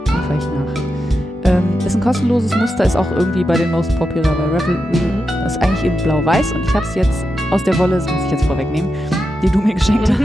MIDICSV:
0, 0, Header, 1, 5, 480
1, 0, Start_track
1, 0, Tempo, 696056
1, 43, Time_signature, 4, 2, 24, 8
1, 6949, End_track
2, 0, Start_track
2, 0, Title_t, "Clean electric guitar"
2, 0, Program_c, 0, 27
2, 59, Note_on_c, 0, 71, 72
2, 743, Note_off_c, 0, 71, 0
2, 1740, Note_on_c, 0, 78, 87
2, 2450, Note_off_c, 0, 78, 0
2, 2453, Note_on_c, 0, 76, 80
2, 2928, Note_off_c, 0, 76, 0
2, 2931, Note_on_c, 0, 74, 83
2, 3169, Note_off_c, 0, 74, 0
2, 3172, Note_on_c, 0, 76, 83
2, 3641, Note_off_c, 0, 76, 0
2, 3644, Note_on_c, 0, 78, 82
2, 3885, Note_off_c, 0, 78, 0
2, 3887, Note_on_c, 0, 76, 90
2, 4365, Note_off_c, 0, 76, 0
2, 4368, Note_on_c, 0, 73, 79
2, 4605, Note_off_c, 0, 73, 0
2, 4608, Note_on_c, 0, 76, 90
2, 5058, Note_off_c, 0, 76, 0
2, 5088, Note_on_c, 0, 73, 73
2, 5320, Note_off_c, 0, 73, 0
2, 5323, Note_on_c, 0, 76, 78
2, 5570, Note_off_c, 0, 76, 0
2, 5573, Note_on_c, 0, 66, 84
2, 6261, Note_off_c, 0, 66, 0
2, 6293, Note_on_c, 0, 69, 82
2, 6756, Note_off_c, 0, 69, 0
2, 6764, Note_on_c, 0, 69, 81
2, 6949, Note_off_c, 0, 69, 0
2, 6949, End_track
3, 0, Start_track
3, 0, Title_t, "Steel-string acoustic guitar"
3, 0, Program_c, 1, 25
3, 37, Note_on_c, 1, 50, 64
3, 42, Note_on_c, 1, 55, 70
3, 44, Note_on_c, 1, 59, 76
3, 49, Note_on_c, 1, 67, 77
3, 507, Note_off_c, 1, 50, 0
3, 511, Note_off_c, 1, 55, 0
3, 515, Note_on_c, 1, 50, 58
3, 520, Note_on_c, 1, 55, 57
3, 522, Note_off_c, 1, 67, 0
3, 523, Note_off_c, 1, 59, 0
3, 526, Note_on_c, 1, 59, 62
3, 531, Note_on_c, 1, 67, 61
3, 988, Note_off_c, 1, 50, 0
3, 995, Note_off_c, 1, 55, 0
3, 997, Note_on_c, 1, 50, 65
3, 1004, Note_on_c, 1, 55, 62
3, 1007, Note_off_c, 1, 67, 0
3, 1008, Note_off_c, 1, 59, 0
3, 1011, Note_on_c, 1, 59, 73
3, 1014, Note_on_c, 1, 67, 65
3, 1230, Note_off_c, 1, 67, 0
3, 1238, Note_on_c, 1, 67, 57
3, 1240, Note_off_c, 1, 50, 0
3, 1241, Note_off_c, 1, 59, 0
3, 1243, Note_off_c, 1, 55, 0
3, 1249, Note_on_c, 1, 59, 50
3, 1256, Note_on_c, 1, 55, 46
3, 1475, Note_off_c, 1, 55, 0
3, 1477, Note_on_c, 1, 50, 63
3, 1480, Note_off_c, 1, 67, 0
3, 1483, Note_off_c, 1, 59, 0
3, 1484, Note_on_c, 1, 55, 59
3, 1491, Note_on_c, 1, 59, 61
3, 1495, Note_on_c, 1, 67, 69
3, 1712, Note_off_c, 1, 67, 0
3, 1720, Note_off_c, 1, 50, 0
3, 1720, Note_off_c, 1, 59, 0
3, 1720, Note_on_c, 1, 67, 54
3, 1723, Note_off_c, 1, 55, 0
3, 1729, Note_on_c, 1, 59, 44
3, 1738, Note_on_c, 1, 55, 44
3, 1958, Note_off_c, 1, 59, 0
3, 1958, Note_on_c, 1, 40, 76
3, 1961, Note_off_c, 1, 67, 0
3, 1962, Note_off_c, 1, 55, 0
3, 1963, Note_on_c, 1, 47, 68
3, 1964, Note_on_c, 1, 52, 71
3, 1965, Note_on_c, 1, 56, 79
3, 1967, Note_on_c, 1, 59, 70
3, 1970, Note_on_c, 1, 64, 75
3, 2432, Note_off_c, 1, 52, 0
3, 2433, Note_off_c, 1, 56, 0
3, 2434, Note_on_c, 1, 52, 55
3, 2440, Note_off_c, 1, 40, 0
3, 2440, Note_off_c, 1, 59, 0
3, 2441, Note_on_c, 1, 56, 57
3, 2442, Note_off_c, 1, 47, 0
3, 2448, Note_on_c, 1, 59, 58
3, 2452, Note_off_c, 1, 64, 0
3, 2455, Note_on_c, 1, 64, 59
3, 2911, Note_off_c, 1, 56, 0
3, 2912, Note_off_c, 1, 52, 0
3, 2915, Note_on_c, 1, 52, 58
3, 2918, Note_off_c, 1, 59, 0
3, 2919, Note_on_c, 1, 56, 61
3, 2926, Note_on_c, 1, 59, 65
3, 2928, Note_off_c, 1, 64, 0
3, 2931, Note_on_c, 1, 64, 62
3, 3148, Note_off_c, 1, 64, 0
3, 3153, Note_off_c, 1, 59, 0
3, 3157, Note_on_c, 1, 64, 50
3, 3158, Note_off_c, 1, 52, 0
3, 3159, Note_off_c, 1, 56, 0
3, 3161, Note_on_c, 1, 59, 42
3, 3167, Note_on_c, 1, 56, 41
3, 3171, Note_on_c, 1, 52, 43
3, 3389, Note_off_c, 1, 52, 0
3, 3395, Note_off_c, 1, 56, 0
3, 3397, Note_on_c, 1, 52, 55
3, 3399, Note_off_c, 1, 64, 0
3, 3400, Note_off_c, 1, 59, 0
3, 3404, Note_on_c, 1, 56, 52
3, 3408, Note_on_c, 1, 59, 56
3, 3414, Note_on_c, 1, 64, 58
3, 3628, Note_off_c, 1, 64, 0
3, 3634, Note_off_c, 1, 59, 0
3, 3636, Note_on_c, 1, 64, 49
3, 3639, Note_off_c, 1, 56, 0
3, 3640, Note_off_c, 1, 52, 0
3, 3643, Note_on_c, 1, 59, 46
3, 3647, Note_on_c, 1, 56, 49
3, 3654, Note_on_c, 1, 52, 41
3, 3871, Note_off_c, 1, 52, 0
3, 3877, Note_on_c, 1, 45, 66
3, 3879, Note_off_c, 1, 64, 0
3, 3879, Note_on_c, 1, 52, 72
3, 3880, Note_off_c, 1, 56, 0
3, 3882, Note_off_c, 1, 59, 0
3, 3883, Note_on_c, 1, 57, 77
3, 3887, Note_on_c, 1, 61, 69
3, 3891, Note_on_c, 1, 64, 75
3, 4349, Note_off_c, 1, 52, 0
3, 4357, Note_on_c, 1, 52, 52
3, 4360, Note_off_c, 1, 45, 0
3, 4362, Note_off_c, 1, 61, 0
3, 4364, Note_off_c, 1, 57, 0
3, 4366, Note_on_c, 1, 57, 61
3, 4367, Note_off_c, 1, 64, 0
3, 4370, Note_on_c, 1, 61, 56
3, 4376, Note_on_c, 1, 64, 64
3, 4830, Note_off_c, 1, 52, 0
3, 4838, Note_on_c, 1, 52, 61
3, 4842, Note_off_c, 1, 61, 0
3, 4843, Note_off_c, 1, 57, 0
3, 4845, Note_on_c, 1, 57, 57
3, 4847, Note_off_c, 1, 64, 0
3, 4851, Note_on_c, 1, 61, 58
3, 4855, Note_on_c, 1, 64, 59
3, 5072, Note_off_c, 1, 64, 0
3, 5080, Note_on_c, 1, 64, 49
3, 5081, Note_off_c, 1, 52, 0
3, 5082, Note_off_c, 1, 61, 0
3, 5084, Note_off_c, 1, 57, 0
3, 5090, Note_on_c, 1, 61, 45
3, 5098, Note_on_c, 1, 57, 37
3, 5318, Note_off_c, 1, 57, 0
3, 5322, Note_off_c, 1, 64, 0
3, 5322, Note_on_c, 1, 52, 50
3, 5326, Note_on_c, 1, 57, 53
3, 5327, Note_off_c, 1, 61, 0
3, 5334, Note_on_c, 1, 61, 54
3, 5336, Note_on_c, 1, 64, 55
3, 5552, Note_off_c, 1, 64, 0
3, 5560, Note_on_c, 1, 64, 48
3, 5562, Note_off_c, 1, 61, 0
3, 5563, Note_off_c, 1, 52, 0
3, 5565, Note_off_c, 1, 57, 0
3, 5570, Note_on_c, 1, 61, 45
3, 5578, Note_on_c, 1, 57, 44
3, 5798, Note_off_c, 1, 57, 0
3, 5798, Note_on_c, 1, 50, 67
3, 5802, Note_off_c, 1, 64, 0
3, 5806, Note_on_c, 1, 57, 67
3, 5807, Note_off_c, 1, 61, 0
3, 5810, Note_on_c, 1, 62, 69
3, 5812, Note_on_c, 1, 66, 76
3, 6281, Note_off_c, 1, 50, 0
3, 6281, Note_off_c, 1, 57, 0
3, 6284, Note_on_c, 1, 50, 51
3, 6288, Note_off_c, 1, 66, 0
3, 6289, Note_on_c, 1, 57, 57
3, 6290, Note_off_c, 1, 62, 0
3, 6293, Note_on_c, 1, 62, 54
3, 6301, Note_on_c, 1, 66, 60
3, 6763, Note_off_c, 1, 50, 0
3, 6766, Note_on_c, 1, 50, 54
3, 6767, Note_off_c, 1, 57, 0
3, 6773, Note_off_c, 1, 66, 0
3, 6774, Note_off_c, 1, 62, 0
3, 6775, Note_on_c, 1, 57, 55
3, 6777, Note_on_c, 1, 62, 56
3, 6785, Note_on_c, 1, 66, 67
3, 6949, Note_off_c, 1, 50, 0
3, 6949, Note_off_c, 1, 57, 0
3, 6949, Note_off_c, 1, 62, 0
3, 6949, Note_off_c, 1, 66, 0
3, 6949, End_track
4, 0, Start_track
4, 0, Title_t, "FM bass"
4, 0, Program_c, 2, 39
4, 42, Note_on_c, 2, 38, 90
4, 835, Note_off_c, 2, 38, 0
4, 1002, Note_on_c, 2, 43, 80
4, 1795, Note_off_c, 2, 43, 0
4, 1964, Note_on_c, 2, 40, 89
4, 2756, Note_off_c, 2, 40, 0
4, 2926, Note_on_c, 2, 37, 81
4, 3332, Note_off_c, 2, 37, 0
4, 3405, Note_on_c, 2, 35, 86
4, 3812, Note_off_c, 2, 35, 0
4, 3885, Note_on_c, 2, 33, 90
4, 4281, Note_off_c, 2, 33, 0
4, 4364, Note_on_c, 2, 33, 85
4, 4772, Note_off_c, 2, 33, 0
4, 4848, Note_on_c, 2, 35, 84
4, 5254, Note_off_c, 2, 35, 0
4, 5327, Note_on_c, 2, 37, 83
4, 5733, Note_off_c, 2, 37, 0
4, 5809, Note_on_c, 2, 38, 91
4, 6601, Note_off_c, 2, 38, 0
4, 6769, Note_on_c, 2, 33, 82
4, 6949, Note_off_c, 2, 33, 0
4, 6949, End_track
5, 0, Start_track
5, 0, Title_t, "Drums"
5, 41, Note_on_c, 9, 42, 80
5, 44, Note_on_c, 9, 36, 94
5, 110, Note_off_c, 9, 42, 0
5, 113, Note_off_c, 9, 36, 0
5, 284, Note_on_c, 9, 42, 59
5, 353, Note_off_c, 9, 42, 0
5, 523, Note_on_c, 9, 37, 98
5, 523, Note_on_c, 9, 42, 76
5, 592, Note_off_c, 9, 37, 0
5, 592, Note_off_c, 9, 42, 0
5, 762, Note_on_c, 9, 42, 56
5, 764, Note_on_c, 9, 36, 67
5, 831, Note_off_c, 9, 42, 0
5, 833, Note_off_c, 9, 36, 0
5, 1003, Note_on_c, 9, 42, 74
5, 1004, Note_on_c, 9, 36, 95
5, 1072, Note_off_c, 9, 42, 0
5, 1073, Note_off_c, 9, 36, 0
5, 1243, Note_on_c, 9, 42, 58
5, 1312, Note_off_c, 9, 42, 0
5, 1481, Note_on_c, 9, 37, 98
5, 1481, Note_on_c, 9, 42, 76
5, 1550, Note_off_c, 9, 37, 0
5, 1550, Note_off_c, 9, 42, 0
5, 1726, Note_on_c, 9, 42, 57
5, 1795, Note_off_c, 9, 42, 0
5, 1964, Note_on_c, 9, 36, 100
5, 1964, Note_on_c, 9, 42, 71
5, 2033, Note_off_c, 9, 36, 0
5, 2033, Note_off_c, 9, 42, 0
5, 2208, Note_on_c, 9, 42, 58
5, 2277, Note_off_c, 9, 42, 0
5, 2444, Note_on_c, 9, 38, 96
5, 2444, Note_on_c, 9, 42, 72
5, 2513, Note_off_c, 9, 38, 0
5, 2513, Note_off_c, 9, 42, 0
5, 2686, Note_on_c, 9, 36, 68
5, 2689, Note_on_c, 9, 42, 55
5, 2754, Note_off_c, 9, 36, 0
5, 2758, Note_off_c, 9, 42, 0
5, 2925, Note_on_c, 9, 36, 94
5, 2926, Note_on_c, 9, 42, 68
5, 2994, Note_off_c, 9, 36, 0
5, 2995, Note_off_c, 9, 42, 0
5, 3166, Note_on_c, 9, 42, 53
5, 3235, Note_off_c, 9, 42, 0
5, 3405, Note_on_c, 9, 38, 103
5, 3405, Note_on_c, 9, 42, 74
5, 3474, Note_off_c, 9, 38, 0
5, 3474, Note_off_c, 9, 42, 0
5, 3647, Note_on_c, 9, 42, 59
5, 3716, Note_off_c, 9, 42, 0
5, 3885, Note_on_c, 9, 42, 69
5, 3886, Note_on_c, 9, 36, 99
5, 3954, Note_off_c, 9, 42, 0
5, 3955, Note_off_c, 9, 36, 0
5, 4127, Note_on_c, 9, 42, 60
5, 4196, Note_off_c, 9, 42, 0
5, 4368, Note_on_c, 9, 38, 99
5, 4368, Note_on_c, 9, 42, 76
5, 4437, Note_off_c, 9, 38, 0
5, 4437, Note_off_c, 9, 42, 0
5, 4607, Note_on_c, 9, 36, 70
5, 4608, Note_on_c, 9, 42, 55
5, 4676, Note_off_c, 9, 36, 0
5, 4677, Note_off_c, 9, 42, 0
5, 4848, Note_on_c, 9, 36, 93
5, 4851, Note_on_c, 9, 42, 73
5, 4917, Note_off_c, 9, 36, 0
5, 4920, Note_off_c, 9, 42, 0
5, 5092, Note_on_c, 9, 42, 61
5, 5161, Note_off_c, 9, 42, 0
5, 5330, Note_on_c, 9, 38, 98
5, 5330, Note_on_c, 9, 42, 81
5, 5398, Note_off_c, 9, 38, 0
5, 5398, Note_off_c, 9, 42, 0
5, 5570, Note_on_c, 9, 42, 57
5, 5639, Note_off_c, 9, 42, 0
5, 5808, Note_on_c, 9, 36, 92
5, 5809, Note_on_c, 9, 42, 76
5, 5877, Note_off_c, 9, 36, 0
5, 5878, Note_off_c, 9, 42, 0
5, 6046, Note_on_c, 9, 42, 58
5, 6115, Note_off_c, 9, 42, 0
5, 6287, Note_on_c, 9, 38, 100
5, 6287, Note_on_c, 9, 42, 74
5, 6356, Note_off_c, 9, 38, 0
5, 6356, Note_off_c, 9, 42, 0
5, 6528, Note_on_c, 9, 42, 55
5, 6529, Note_on_c, 9, 36, 71
5, 6597, Note_off_c, 9, 42, 0
5, 6598, Note_off_c, 9, 36, 0
5, 6767, Note_on_c, 9, 42, 71
5, 6769, Note_on_c, 9, 36, 91
5, 6836, Note_off_c, 9, 42, 0
5, 6838, Note_off_c, 9, 36, 0
5, 6949, End_track
0, 0, End_of_file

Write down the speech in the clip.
Liefere ich nach. Ähm, ist ein kostenloses Muster, ist auch irgendwie bei den Most Popular bei Revelry. Mhm. Ist eigentlich in blau-weiß und ich habe es jetzt aus der Wolle, das muss ich jetzt vorwegnehmen, die du mir geschenkt Mhm.